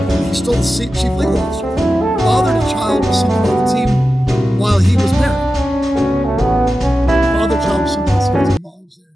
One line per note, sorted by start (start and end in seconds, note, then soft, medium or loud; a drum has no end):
0.08 0.50 D2 medium
0.08 0.48 F#3 medium
0.08 0.49 A3 medium
0.08 0.49 C#4 medium
0.08 0.50 D4 medium
0.08 0.50 E4 medium
0.08 brush sweep soft
0.08 kick medium
0.08 snare soft
0.08 crash medium
0.50 0.91 B1 medium
0.50 0.75 F#3 medium
0.50 0.75 A3 medium
0.50 0.75 C#4 medium
0.50 0.76 D4 medium
0.50 0.76 E4 medium
0.50 snare medium
0.50 hi-hat pedal soft
0.92 1.33 C#2 medium
0.92 1.22 F#3 medium
0.92 snare soft
1.20 1.33 F#3 medium
1.20 1.39 G3 medium
1.20 1.33 A3 medium
1.20 1.34 C4 medium
1.20 1.34 D4 medium
1.20 1.34 E4 medium
1.35 1.76 D2 medium
1.35 1.62 A3 medium
1.35 brush sweep soft
1.35 snare soft
1.63 1.79 C4 medium
1.77 2.18 E2 medium
1.77 2.40 F#3 medium
1.77 2.41 A3 medium
1.77 2.41 C4 medium
1.77 2.41 D4 medium
1.77 2.04 E4 medium
1.77 2.41 E4 medium
1.77 snare soft
2.02 2.21 A4 loud
2.18 2.59 A1 medium
2.18 2.45 F#4 medium
2.18 snare medium
2.18 hi-hat pedal medium
2.32 snare soft
2.46 2.63 E4 medium
2.46 snare soft
2.60 3.01 D2 medium
2.60 2.87 D4 medium
2.60 brush sweep soft
2.60 snare soft
2.86 3.41 A3 medium
2.86 3.42 B3 medium
2.86 3.05 C#4 medium
2.86 3.42 D4 medium
2.86 3.42 F#4 medium
2.86 3.41 G4 medium
3.02 3.43 F#2 medium
3.02 3.28 B3 medium
3.02 snare medium
3.02 hi-hat pedal soft
3.29 3.46 A3 medium
3.29 snare soft
3.43 3.84 C#3 medium
3.43 3.68 G3 medium
3.43 3.69 A3 medium
3.43 3.69 B3 medium
3.43 3.87 B3 medium
3.43 3.69 D4 medium
3.43 3.70 F#4 medium
3.43 snare soft
3.84 4.26 C3 medium
3.84 brush sweep soft
3.84 snare soft
4.27 4.69 A#2 medium
4.27 4.92 G3 medium
4.27 4.92 A#3 medium
4.27 4.92 C4 medium
4.27 4.92 E4 medium
4.27 4.93 F#4 medium
4.27 snare medium
4.27 hi-hat pedal medium
4.70 5.11 F#2 medium
4.70 snare soft
4.84 snare medium
4.96 5.15 C4 medium
4.96 snare medium
5.12 5.37 B1 medium
5.12 5.59 D4 medium
5.12 brush sweep soft
5.12 kick medium
5.12 snare soft
5.12 crash medium
5.39 muted upright bass stroke soft
5.54 5.95 D2 medium
5.54 6.26 C#4 medium
5.54 snare medium
5.54 hi-hat pedal medium
5.82 snare soft
5.95 6.38 C#2 medium
5.95 6.20 D3 medium
5.95 6.20 A3 medium
5.95 6.21 B3 medium
5.95 6.21 C#4 medium
5.95 6.21 F#4 medium
5.95 snare soft
6.25 6.42 A3 medium
6.37 6.79 A1 medium
6.37 6.62 E3 medium
6.37 6.63 A3 medium
6.37 6.63 B3 medium
6.37 6.67 B3 medium
6.37 6.63 C#4 soft
6.37 6.63 G4 medium
6.37 brush sweep soft
6.37 snare soft
6.66 snare soft
6.80 7.21 B1 medium
6.80 7.07 C#4 medium
6.80 snare medium
6.80 hi-hat pedal medium
7.06 7.20 E3 medium
7.06 7.21 A3 medium
7.06 7.21 B3 medium
7.06 7.21 C#4 medium
7.06 7.47 E4 loud
7.06 7.21 G4 medium
7.06 kick medium
7.06 snare soft
7.22 7.63 C#2 medium
7.22 snare medium
7.22 hi-hat pedal medium
7.49 8.10 D4 medium
7.49 snare soft
7.64 8.06 D2 medium
7.64 7.88 E3 medium
7.64 7.89 A3 medium
7.64 7.89 C#4 medium
7.64 7.89 D4 medium
7.64 7.90 F#4 medium
7.64 brush sweep medium
7.64 snare soft
8.06 8.48 G2 medium
8.06 8.35 B3 medium
8.06 snare medium
8.06 hi-hat pedal medium
8.33 8.47 E3 medium
8.33 8.47 A3 medium
8.33 8.47 C#4 medium
8.33 8.44 C#4 medium
8.33 8.48 D4 medium
8.33 8.48 F#4 medium
8.49 8.57 F#2 medium
8.49 snare soft